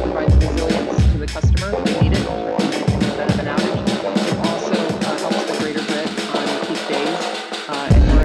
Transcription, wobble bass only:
0.00 0.39 B1 medium
0.41 0.83 G1 medium
0.86 0.96 B1 loud
1.72 1.83 F2 loud
1.85 2.69 A1 loud
2.71 2.85 F1 medium
2.88 3.27 F1 medium
3.29 3.43 G1 medium
3.45 4.00 B1 medium
4.03 4.14 G2 loud
4.16 4.58 B1 loud
4.61 5.00 D2 medium
5.02 5.45 B1 medium
5.47 5.58 D2 medium
6.34 6.44 D2 loud
6.46 6.73 D2 loud
6.75 6.89 F#1 loud
6.91 7.33 A1 loud
7.90 8.04 E1 medium
8.07 8.23 G1 loud

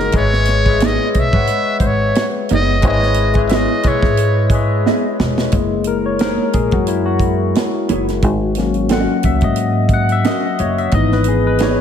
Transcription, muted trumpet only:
0.00 0.16 A#4 medium
0.17 0.87 C#5 loud
0.85 1.12 D#5 loud
1.12 1.21 D#5 medium
1.20 1.78 E5 loud
1.80 1.88 C5 medium
1.87 2.26 C#5 medium
2.55 2.84 D#5 loud
2.88 3.43 D#5 loud
3.48 3.56 E5 medium
3.55 3.89 D#5 loud
3.88 4.54 C#5 medium

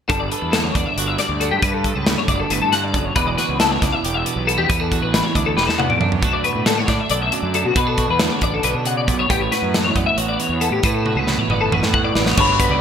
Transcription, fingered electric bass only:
0.10 0.29 G1 loud
0.42 0.71 E2 medium
0.75 0.85 E2 medium
0.96 1.16 G1 medium
1.29 1.49 D2 medium
1.51 1.61 G2 medium
1.62 1.91 G2 medium
1.95 2.14 C#2 medium
2.28 2.47 F#1 medium
2.50 2.60 G1 medium
2.61 2.96 G2 medium
2.94 3.13 G1 medium
3.16 3.35 E1 loud
3.49 3.78 C#2 medium
3.82 3.91 C#2 medium
4.04 4.23 E1 medium
4.36 4.55 B1 medium
4.58 4.68 E2 medium
4.69 4.98 E2 medium
5.02 5.21 A1 medium
5.35 5.54 D2 medium
5.57 5.66 E1 medium
5.67 6.00 E2 medium
6.00 6.19 F#2 medium
6.22 6.41 B1 medium
6.55 6.84 A2 medium
6.88 6.98 A2 medium
7.10 7.29 B1 medium
7.43 7.62 F#2 medium
7.64 7.74 B2 medium
7.75 8.04 B2 medium
8.08 8.28 E2 medium
8.41 8.61 A1 medium
8.64 8.73 B1 medium
8.74 9.09 B2 medium
9.08 9.27 B1 medium
9.30 9.49 A1 loud
9.62 9.91 F#2 medium
9.95 10.05 F#2 medium
10.16 10.36 A1 medium
10.49 10.69 E2 medium
10.71 10.81 A2 medium
10.84 11.13 A2 medium
11.15 11.35 C#2 medium
11.48 11.68 G1 medium
11.70 11.80 A1 medium
11.81 12.16 A2 medium
12.15 12.34 A1 medium
12.37 12.66 G1 loud
12.69 12.81 C#2 medium

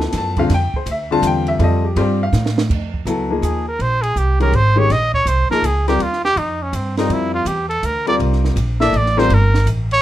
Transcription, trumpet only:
3.43 3.66 G#4 medium
3.68 3.83 A#4 medium
3.82 4.04 C5 loud
4.02 4.20 G#4 medium
4.18 4.41 G4 medium
4.42 4.57 A#4 medium
4.56 4.81 C5 medium
4.79 4.94 C#5 medium
4.92 5.14 D#5 loud
5.14 5.30 C#5 medium
5.28 5.50 C5 medium
5.51 5.67 A#4 medium
5.66 5.88 G#4 medium
5.89 6.04 G4 medium
6.02 6.24 F4 medium
6.25 6.40 G4 loud
6.38 6.64 D#4 medium
6.63 6.77 C#4 medium
6.76 6.98 C4 medium
6.99 7.15 D#4 medium
7.13 7.34 E4 medium
7.34 7.49 F4 medium
7.47 7.69 G4 medium
7.69 7.87 A4 medium
7.85 8.08 A#4 medium
8.08 8.16 D5 medium
8.81 8.99 E5 medium
8.97 9.20 D5 medium
9.19 9.35 C5 medium
9.34 9.69 A#4 medium
9.93 10.01 C#5 loud

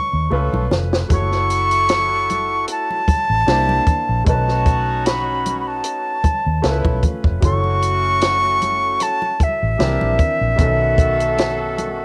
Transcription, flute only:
0.00 0.68 C#6 medium
1.13 2.66 C#6 loud
2.71 4.24 A5 loud
4.28 5.08 A5 loud
5.06 5.59 B5 medium
5.60 5.69 B5 medium
5.68 7.04 A5 medium
7.45 9.04 C#6 loud
9.03 9.45 A5 loud
9.43 12.04 E5 loud

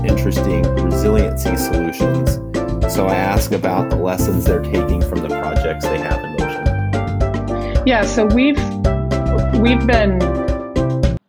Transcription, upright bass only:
0.10 0.48 C2 loud
0.51 1.56 C2 medium
2.01 2.26 C3 medium
2.28 2.67 A1 medium
2.69 3.74 A1 medium
4.19 4.45 A2 medium
4.46 4.85 D2 medium
4.89 5.94 D2 medium
6.38 6.64 D3 medium
6.66 7.04 G1 medium
7.07 8.13 G1 medium
8.57 8.83 G2 medium
8.85 9.23 C2 medium
9.26 10.31 C2 medium
10.77 11.02 C3 medium
11.03 11.17 A1 loud

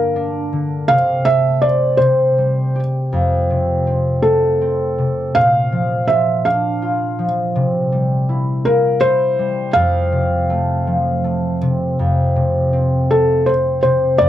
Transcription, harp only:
0.00 0.94 G2 medium
0.00 0.51 D3 medium
0.00 1.31 A#3 medium
0.00 0.15 D4 medium
0.00 0.18 D5 medium
0.16 2.96 D4 medium
0.53 0.94 D3 soft
0.89 1.99 C3 medium
1.25 4.24 A3 soft
1.62 3.60 C5 soft
2.00 3.18 C3 medium
2.38 3.18 G3 soft
2.75 5.11 G4 soft
3.12 5.41 F2 medium
3.50 4.97 C3 soft
3.87 4.61 C4 soft
4.24 5.41 A3 soft
4.61 7.61 C4 soft
4.98 5.41 C3 soft
5.35 7.61 A#2 medium
5.72 7.18 F3 soft
6.09 6.82 F4 soft
6.46 9.26 D4 medium
6.82 8.35 F4 medium
7.19 7.61 F3 soft
7.55 9.81 C3 medium
7.92 9.38 G3 soft
8.29 9.03 E4 medium
8.66 10.56 A#3 medium
9.03 9.82 E4 medium
9.39 9.81 G3 soft
9.76 11.98 F2 medium
10.12 11.61 C3 soft
10.50 11.24 A3 medium
10.87 11.67 F3 medium
11.24 13.10 A3 soft
11.62 12.04 C3 soft
11.99 14.19 F2 medium
12.36 13.83 C3 medium
12.73 13.46 C4 soft
13.10 14.28 A3 soft
13.46 14.28 C4 soft
13.84 14.25 C3 soft
14.20 14.28 F2 medium

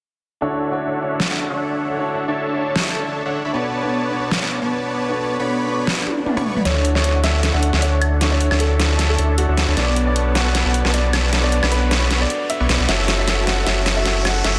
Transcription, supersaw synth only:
0.42 1.28 D4 medium
0.42 1.28 A4 medium
0.42 1.28 C#5 medium
0.42 1.28 E5 medium
0.42 1.28 F#5 loud
1.30 1.47 D4 medium
1.30 1.47 A4 medium
1.30 1.47 C#5 medium
1.30 1.47 E5 medium
1.30 1.47 F#5 medium
1.50 2.25 D4 medium
1.50 2.25 A4 medium
1.50 2.25 C#5 medium
1.50 2.25 E5 medium
1.50 2.25 F#5 medium
2.28 2.93 D4 medium
2.28 2.93 A4 medium
2.28 2.93 C#5 medium
2.28 2.93 E5 medium
2.28 2.93 A5 medium
2.95 3.23 D4 medium
2.95 3.23 A4 medium
2.95 3.23 C#5 medium
2.95 3.23 E5 medium
2.95 3.23 A5 medium
3.25 3.42 D4 medium
3.25 3.42 A4 medium
3.25 3.42 C#5 medium
3.25 3.42 E5 medium
3.25 3.42 F#5 medium
3.45 3.51 D4 medium
3.45 3.51 A4 medium
3.45 3.52 C#5 medium
3.45 3.51 E5 medium
3.45 3.52 B5 loud
3.54 4.40 B3 medium
3.54 4.40 B4 medium
3.54 4.40 C#5 medium
3.54 4.40 D5 medium
3.54 4.40 A5 loud
4.42 4.59 B3 medium
4.42 4.59 B4 medium
4.42 4.59 C#5 medium
4.42 4.59 D5 medium
4.42 4.59 A5 medium
4.62 5.37 B3 medium
4.62 5.37 B4 medium
4.62 5.37 C#5 medium
4.62 5.37 D5 medium
4.62 5.37 A5 medium
5.39 6.05 B3 medium
5.39 6.05 B4 medium
5.39 6.05 C#5 medium
5.39 6.05 D5 medium
5.39 6.05 B5 medium
6.37 6.44 B3 loud
6.37 6.44 B4 medium
6.37 6.44 C#5 medium
6.37 6.44 D5 medium
6.37 6.44 C#6 loud
6.46 6.55 B3 medium
6.46 6.55 B4 medium
6.46 6.55 C#5 medium
6.46 6.55 D5 medium
6.46 6.55 C#6 medium
6.56 6.63 B3 medium
6.56 6.63 B4 medium
6.56 6.63 C#5 medium
6.56 6.63 D5 medium
6.56 6.63 B5 medium
6.65 7.51 D4 medium
6.65 7.51 A4 medium
6.65 7.51 C#5 medium
6.65 7.51 E5 medium
6.65 7.51 F#5 loud
7.54 7.71 D4 medium
7.54 7.71 A4 medium
7.54 7.71 C#5 medium
7.54 7.71 E5 medium
7.54 7.71 F#5 medium
7.73 8.49 D4 medium
7.73 8.49 A4 medium
7.73 8.49 C#5 medium
7.73 8.49 E5 medium
7.73 8.49 F#5 medium
8.51 9.16 D4 medium
8.51 9.16 A4 medium
8.51 9.16 C#5 medium
8.51 9.16 E5 medium
8.51 9.16 A5 medium
9.18 9.46 D4 medium
9.18 9.46 A4 medium
9.18 9.46 C#5 medium
9.18 9.46 E5 medium
9.18 9.46 A5 medium
9.49 9.66 D4 medium
9.49 9.66 A4 medium
9.49 9.66 C#5 medium
9.49 9.66 E5 medium
9.49 9.66 F#5 loud
9.68 9.75 D4 medium
9.68 9.75 A4 medium
9.68 9.75 C#5 medium
9.68 9.75 E5 medium
9.68 9.75 B5 loud
9.77 10.63 B3 medium
9.77 10.63 B4 medium
9.77 10.63 C#5 medium
9.77 10.63 D5 medium
9.77 10.63 A5 loud
10.65 10.82 B3 medium
10.65 10.82 B4 medium
10.65 10.82 C#5 medium
10.65 10.82 D5 medium
10.65 10.82 A5 medium
10.85 11.60 B3 medium
10.85 11.60 B4 medium
10.85 11.60 C#5 medium
10.85 11.60 D5 medium
10.85 11.60 A5 medium
11.63 12.28 B3 medium
11.63 12.28 B4 medium
11.63 12.28 C#5 medium
11.63 12.28 D5 medium
11.63 12.28 B5 medium
12.60 12.67 B3 loud
12.60 12.67 B4 medium
12.60 12.67 C#5 medium
12.60 12.67 D5 medium
12.60 12.67 C#6 loud
12.69 12.78 B3 medium
12.69 12.78 B4 medium
12.69 12.78 C#5 medium
12.69 12.78 D5 medium
12.69 12.78 C#6 medium
12.80 12.87 B3 medium
12.80 12.87 B4 medium
12.80 12.87 C#5 medium
12.80 12.87 D5 medium
12.80 12.87 B5 medium
12.89 13.65 F#4 medium
12.89 13.65 A4 medium
12.89 13.65 E5 medium
13.67 14.43 F#4 medium
13.67 14.43 A4 medium
13.67 14.43 E5 loud
14.45 14.58 F#4 medium
14.45 14.58 A4 medium
14.45 14.58 E5 loud

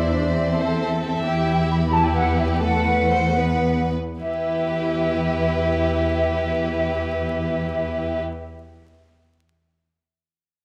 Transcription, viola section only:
0.00 0.12 E4 soft
0.12 0.35 D4 soft
0.34 1.22 C4 soft
1.23 1.89 E4 soft
1.90 2.60 E4 soft
2.61 3.37 A3 soft
3.37 3.95 B3 soft
4.18 8.22 E4 soft

